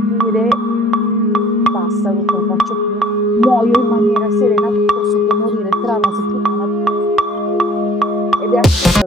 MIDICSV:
0, 0, Header, 1, 6, 480
1, 0, Start_track
1, 0, Key_signature, -4, "minor"
1, 0, Tempo, 416667
1, 355, Time_signature, 4, 2, 24, 8
1, 10386, End_track
2, 0, Start_track
2, 0, Title_t, "Synth drone"
2, 0, Program_c, 0, 95
2, 0, Note_on_c, 0, 56, 85
2, 0, Note_on_c, 0, 58, 84
2, 2275, Note_on_c, 0, 68, 84
2, 2299, Note_off_c, 0, 58, 0
2, 6115, Note_on_c, 0, 65, 83
2, 6139, Note_off_c, 0, 68, 0
2, 9955, Note_on_c, 0, 60, 84
2, 9955, Note_on_c, 0, 72, 84
2, 9964, Note_off_c, 0, 56, 0
2, 9979, Note_off_c, 0, 65, 0
2, 10386, Note_off_c, 0, 60, 0
2, 10386, Note_off_c, 0, 72, 0
2, 10386, End_track
3, 0, Start_track
3, 0, Title_t, "Acid bass"
3, 0, Program_c, 1, 38
3, 9955, Note_on_c, 1, 53, 84
3, 9993, Note_off_c, 1, 53, 0
3, 10195, Note_on_c, 1, 53, 82
3, 10259, Note_off_c, 1, 53, 0
3, 10315, Note_on_c, 1, 56, 103
3, 10386, Note_off_c, 1, 56, 0
3, 10386, End_track
4, 0, Start_track
4, 0, Title_t, "Analog synth bass"
4, 0, Program_c, 2, 38
4, 10195, Note_on_c, 2, 29, 96
4, 10274, Note_off_c, 2, 29, 0
4, 10315, Note_on_c, 2, 29, 88
4, 10386, Note_off_c, 2, 29, 0
4, 10386, End_track
5, 0, Start_track
5, 0, Title_t, "Downlifter"
5, 0, Program_c, 3, 103
5, 9955, Note_on_c, 3, 60, 78
5, 10386, Note_off_c, 3, 60, 0
5, 10386, End_track
6, 0, Start_track
6, 0, Title_t, "Drums"
6, 235, Note_on_c, 9, 76, 36
6, 350, Note_off_c, 9, 76, 0
6, 595, Note_on_c, 9, 76, 74
6, 710, Note_off_c, 9, 76, 0
6, 1075, Note_on_c, 9, 76, 38
6, 1190, Note_off_c, 9, 76, 0
6, 1555, Note_on_c, 9, 76, 36
6, 1670, Note_off_c, 9, 76, 0
6, 1915, Note_on_c, 9, 76, 71
6, 2030, Note_off_c, 9, 76, 0
6, 2635, Note_on_c, 9, 76, 39
6, 2750, Note_off_c, 9, 76, 0
6, 2995, Note_on_c, 9, 76, 79
6, 3111, Note_off_c, 9, 76, 0
6, 3475, Note_on_c, 9, 76, 37
6, 3590, Note_off_c, 9, 76, 0
6, 3955, Note_on_c, 9, 76, 39
6, 4070, Note_off_c, 9, 76, 0
6, 4315, Note_on_c, 9, 76, 82
6, 4430, Note_off_c, 9, 76, 0
6, 4795, Note_on_c, 9, 76, 38
6, 4910, Note_off_c, 9, 76, 0
6, 5275, Note_on_c, 9, 76, 39
6, 5390, Note_off_c, 9, 76, 0
6, 5635, Note_on_c, 9, 76, 81
6, 5750, Note_off_c, 9, 76, 0
6, 6115, Note_on_c, 9, 76, 42
6, 6230, Note_off_c, 9, 76, 0
6, 6595, Note_on_c, 9, 76, 43
6, 6710, Note_off_c, 9, 76, 0
6, 6955, Note_on_c, 9, 76, 80
6, 7070, Note_off_c, 9, 76, 0
6, 7435, Note_on_c, 9, 76, 41
6, 7550, Note_off_c, 9, 76, 0
6, 7915, Note_on_c, 9, 76, 40
6, 8030, Note_off_c, 9, 76, 0
6, 8275, Note_on_c, 9, 76, 81
6, 8390, Note_off_c, 9, 76, 0
6, 8755, Note_on_c, 9, 76, 43
6, 8870, Note_off_c, 9, 76, 0
6, 9235, Note_on_c, 9, 76, 41
6, 9350, Note_off_c, 9, 76, 0
6, 9595, Note_on_c, 9, 76, 80
6, 9710, Note_off_c, 9, 76, 0
6, 9955, Note_on_c, 9, 36, 119
6, 9955, Note_on_c, 9, 42, 72
6, 9955, Note_on_c, 9, 49, 107
6, 10070, Note_off_c, 9, 36, 0
6, 10070, Note_off_c, 9, 42, 0
6, 10070, Note_off_c, 9, 49, 0
6, 10195, Note_on_c, 9, 46, 105
6, 10310, Note_off_c, 9, 46, 0
6, 10315, Note_on_c, 9, 42, 68
6, 10315, Note_on_c, 9, 76, 40
6, 10386, Note_off_c, 9, 42, 0
6, 10386, Note_off_c, 9, 76, 0
6, 10386, End_track
0, 0, End_of_file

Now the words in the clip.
dire basta, non ce la faccio più, muoio in maniera serena piuttosto che morire tra una settimana. Ed è assurdo